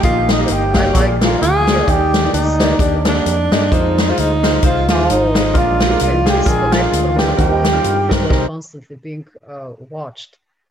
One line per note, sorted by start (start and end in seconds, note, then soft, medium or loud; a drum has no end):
0.03 0.43 A#1 loud
0.03 0.71 A#2 medium
0.03 0.27 A#3 medium
0.03 0.27 D#4 medium
0.03 0.28 F4 loud
0.03 0.28 G4 medium
0.03 0.28 D#5 medium
0.03 kick loud
0.03 closed hi-hat medium
0.29 0.54 D#4 medium
0.29 snare medium
0.29 closed hi-hat medium
0.39 0.60 A#3 medium
0.39 0.60 D#4 medium
0.39 0.60 G4 medium
0.39 0.61 D#5 medium
0.48 0.89 G1 medium
0.48 closed hi-hat medium
0.52 0.97 G4 medium
0.74 0.88 A#3 medium
0.74 0.88 D#4 medium
0.74 0.88 G4 medium
0.74 0.88 F5 medium
0.74 kick medium
0.74 snare loud
0.74 closed hi-hat medium
0.95 1.34 A#1 medium
0.95 1.63 A#2 medium
0.95 1.12 A#3 medium
0.95 1.12 F4 medium
0.95 1.12 G#4 medium
0.95 1.12 D5 medium
0.95 kick loud
0.95 closed hi-hat medium
1.21 1.48 A#3 medium
1.21 1.41 F4 medium
1.21 1.48 F4 medium
1.21 1.48 G#4 medium
1.21 1.48 A#4 medium
1.21 snare loud
1.21 closed hi-hat medium
1.42 1.81 D2 medium
1.42 1.91 G#4 loud
1.42 closed hi-hat medium
1.67 1.80 A#3 medium
1.67 1.80 F4 medium
1.67 1.80 G#4 medium
1.67 1.80 D5 medium
1.67 snare medium
1.67 closed hi-hat medium
1.88 2.27 D#2 medium
1.88 2.55 D#3 medium
1.88 2.11 A#3 medium
1.88 2.11 D#4 medium
1.88 2.11 G4 medium
1.88 2.33 G4 loud
1.88 2.11 D5 medium
1.88 kick loud
1.88 closed hi-hat medium
2.14 snare loud
2.14 closed hi-hat medium
2.24 2.45 A#3 medium
2.24 2.45 D#4 medium
2.24 2.45 G4 medium
2.24 2.45 D5 medium
2.33 2.72 D2 medium
2.33 2.76 D#4 medium
2.33 closed hi-hat medium
2.60 2.72 A#3 medium
2.60 2.72 D#4 medium
2.60 2.72 G4 medium
2.60 2.72 D5 medium
2.60 snare loud
2.60 closed hi-hat medium
2.79 3.18 D#2 medium
2.79 2.95 A#3 medium
2.79 3.03 D4 medium
2.79 2.95 D#4 medium
2.79 2.95 G4 medium
2.79 2.95 D5 medium
2.79 kick loud
2.79 closed hi-hat medium
3.05 3.31 A#3 medium
3.05 3.75 D4 medium
3.05 3.32 D#4 medium
3.05 3.32 G4 medium
3.05 3.32 D5 medium
3.05 snare loud
3.05 closed hi-hat medium
3.26 3.47 F2 medium
3.26 closed hi-hat medium
3.51 3.68 G2 medium
3.51 3.64 A#3 medium
3.51 3.64 D#4 medium
3.51 3.64 G4 medium
3.51 3.64 D#5 medium
3.51 snare loud
3.51 closed hi-hat medium
3.71 4.11 F2 medium
3.71 3.95 G#3 medium
3.71 3.95 D#4 medium
3.71 4.11 D#4 medium
3.71 3.95 F4 medium
3.71 3.95 C5 medium
3.71 kick loud
3.71 closed hi-hat medium
3.98 snare loud
3.98 closed hi-hat medium
4.08 4.28 G#3 medium
4.08 4.28 D#4 medium
4.08 4.29 F4 medium
4.08 4.21 F4 medium
4.08 4.29 C5 medium
4.17 4.57 D2 loud
4.17 4.64 D#4 medium
4.17 closed hi-hat medium
4.43 4.56 G#3 medium
4.43 4.55 D#4 medium
4.43 4.55 F4 medium
4.43 4.56 C5 medium
4.43 snare loud
4.43 closed hi-hat medium
4.63 4.90 C2 medium
4.63 4.79 G#3 medium
4.63 4.79 D#4 medium
4.63 4.79 F4 medium
4.63 4.88 F4 medium
4.63 4.79 C5 medium
4.63 kick loud
4.63 closed hi-hat medium
4.88 5.07 D#2 medium
4.88 5.15 G#3 medium
4.88 5.15 D#4 medium
4.88 5.15 F4 medium
4.88 5.08 F4 medium
4.88 5.15 C5 medium
4.88 snare loud
4.88 closed hi-hat medium
5.10 5.55 G#1 medium
5.10 5.59 D#4 medium
5.10 closed hi-hat medium
5.34 5.47 G#3 medium
5.34 5.47 D#4 medium
5.34 5.47 F4 medium
5.34 5.47 C5 medium
5.34 snare loud
5.34 closed hi-hat medium
5.53 5.94 A#1 medium
5.53 6.22 A#2 medium
5.53 5.78 G#3 medium
5.53 5.78 D4 medium
5.53 5.78 F4 medium
5.53 6.02 F4 loud
5.53 5.78 A#4 medium
5.53 kick loud
5.53 closed hi-hat medium
5.80 snare loud
5.80 closed hi-hat medium
5.89 6.11 G#3 medium
5.89 6.11 D4 medium
5.89 6.11 F4 medium
5.89 6.11 A#4 medium
5.99 6.40 C2 medium
5.99 6.25 F4 medium
5.99 closed hi-hat medium
6.26 6.39 G#3 medium
6.26 6.39 D4 medium
6.26 6.39 F4 medium
6.26 6.50 G4 medium
6.26 6.39 G#4 medium
6.26 snare loud
6.26 closed hi-hat medium
6.45 6.86 A#1 medium
6.45 6.62 G#3 medium
6.45 6.62 D4 medium
6.45 6.62 F4 medium
6.45 6.74 G#4 medium
6.45 6.62 A#4 medium
6.45 kick loud
6.45 closed hi-hat medium
6.71 6.98 G#3 medium
6.71 6.98 D4 medium
6.71 6.98 F4 medium
6.71 7.18 F4 medium
6.71 6.98 A#4 medium
6.71 snare loud
6.71 closed hi-hat medium
6.93 7.32 D2 medium
6.93 closed hi-hat medium
7.16 7.30 G#3 medium
7.16 7.30 D4 medium
7.16 7.30 F4 medium
7.16 7.37 G4 medium
7.16 7.30 A#4 medium
7.16 snare loud
7.16 closed hi-hat medium
7.37 7.78 D#2 loud
7.37 8.05 D#3 medium
7.37 7.62 G3 medium
7.37 7.61 C4 medium
7.37 7.62 D#4 medium
7.37 8.23 G4 medium
7.37 7.61 A#4 medium
7.37 kick loud
7.37 closed hi-hat medium
7.64 snare loud
7.64 closed hi-hat medium
7.73 7.94 G3 medium
7.73 7.94 C4 medium
7.73 7.94 D#4 medium
7.73 7.95 F4 medium
7.84 8.24 G2 medium
7.84 closed hi-hat medium
8.09 8.22 G3 medium
8.09 8.22 C4 medium
8.09 8.22 D#4 medium
8.09 8.22 A#4 medium
8.09 kick medium
8.09 snare medium
8.09 closed hi-hat medium
8.29 8.50 C2 medium
8.29 8.46 G3 medium
8.29 8.46 C4 medium
8.29 8.46 D#4 medium
8.29 8.46 A#4 medium
8.29 kick loud
8.29 snare medium